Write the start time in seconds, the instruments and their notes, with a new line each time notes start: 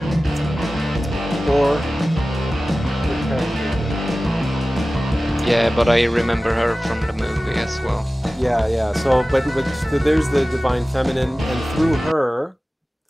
0.06 picked electric bass C#2, snare
0.24 picked electric bass D1, distorted electric guitar D2 A2 D3, kick, crash
0.40 picked electric bass D1, distorted electric guitar D2 A2
0.44 crash
0.57 picked electric bass A1, distorted electric guitar A2 E3 A3
0.62 snare, crash
0.75 picked electric bass D2, distorted electric guitar D3 A3 D4
0.80 crash
0.95 picked electric bass D1, distorted electric guitar D2 A2, kick, crash
1.12 picked electric bass G1, distorted electric guitar G2 D3 G3, kick, crash
1.30 snare, crash
1.48 picked electric bass A1, distorted electric guitar A2 E3 A3, kick, crash
1.64 crash
1.79 picked electric bass D1, distorted electric guitar D2 A2 D3, crash
1.99 muted picked electric bass stroke, muted distorted electric guitar stroke, snare, crash
2.10 snare
2.16 picked electric bass C2, distorted electric guitar C3 G3 C4, kick, crash
2.35 crash
2.51 picked electric bass D1, distorted electric guitar D2 A2 D3, kick, crash
2.66 picked electric bass D1, distorted electric guitar D2 A2, snare, crash
2.84 picked electric bass C2, distorted electric guitar C3 G3 C4, crash
3.03 picked electric bass D1, distorted electric guitar D2 A2 D3, kick, crash
3.19 picked electric bass D1, distorted electric guitar D2 A2, crash
3.37 picked electric bass A1, distorted electric guitar A2 E3 A3, snare, crash
3.49 snare
3.53 picked electric bass D2, distorted electric guitar D3 A3 D4, crash
3.72 picked electric bass D1, distorted electric guitar D2 A2, kick, crash
3.89 picked electric bass G1, distorted electric guitar G2 D3 G3, kick, crash
4.08 snare, crash
4.25 picked electric bass A1, distorted electric guitar A2 E3 A3, kick, crash
4.41 picked electric bass C2, distorted electric guitar C3 G3 C4, crash
4.61 crash
4.76 picked electric bass D1, distorted electric guitar D2 A2 D3, snare, crash
4.87 snare
4.94 picked electric bass C2, distorted electric guitar C3 G3 C4, kick, crash
5.12 picked electric bass D1, distorted electric guitar D2 A2 D3, kick, crash
5.29 kick, crash
5.45 picked electric bass F1, distorted electric guitar F2 C3 F3, snare, crash
5.63 picked electric bass D1, distorted electric guitar D2 A2 D3, crash
5.80 picked electric bass D1, kick, crash
5.98 open hi-hat
6.10 snare
6.16 picked electric bass D1, transistor combo organ F#4, snare, open hi-hat
6.33 picked electric bass F1, transistor combo organ A4, kick, open hi-hat
6.42 transistor combo organ B4
6.50 picked electric bass D1, transistor combo organ A4, kick, open hi-hat
6.66 picked electric bass A1, transistor combo organ B4, open hi-hat
6.84 picked electric bass D1, snare, open hi-hat
7.01 picked electric bass D1, transistor combo organ A4, kick, open hi-hat
7.19 transistor combo organ F#4, kick, open hi-hat
7.36 picked electric bass C2, kick, open hi-hat
7.51 picked electric bass D1, open hi-hat
7.56 snare
7.73 open hi-hat
7.89 picked electric bass C2, kick, open hi-hat
8.06 open hi-hat
8.23 picked electric bass F1, snare, open hi-hat
8.42 picked electric bass A1, kick, open hi-hat
8.59 picked electric bass D1, kick, open hi-hat
8.77 open hi-hat
8.93 picked electric bass D1, transistor combo organ F#4, snare, open hi-hat
9.11 picked electric bass F1, transistor combo organ A4, kick, open hi-hat
9.20 transistor combo organ B4
9.29 picked electric bass D1, transistor combo organ A4, kick, open hi-hat
9.45 picked electric bass A1, transistor combo organ B4, open hi-hat
9.58 snare
9.64 picked electric bass D1, snare, open hi-hat
9.81 picked electric bass D1, transistor combo organ A4, kick, open hi-hat
10.00 transistor combo organ F#4, kick, open hi-hat
10.17 picked electric bass C2, kick, open hi-hat
10.33 picked electric bass D1, snare, open hi-hat
10.51 open hi-hat
10.69 picked electric bass C2, kick, open hi-hat
10.88 open hi-hat
11.04 picked electric bass F1, snare, open hi-hat
11.22 picked electric bass A1, kick, open hi-hat
11.39 picked electric bass D1, distorted electric guitar D2 A2 D3, kick, crash
11.58 open hi-hat
11.73 picked electric bass D1, distorted electric guitar D2 A2, open hi-hat
11.77 snare
11.82 transistor combo organ F#4
11.93 picked electric bass F1, distorted electric guitar F2 C3 F3, kick, open hi-hat
11.98 transistor combo organ A4
12.07 transistor combo organ B4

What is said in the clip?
or her character's name. Yeah, but I remember her from the movie as well. Yeah, yeah. So, but but there's the divine feminine, and through her,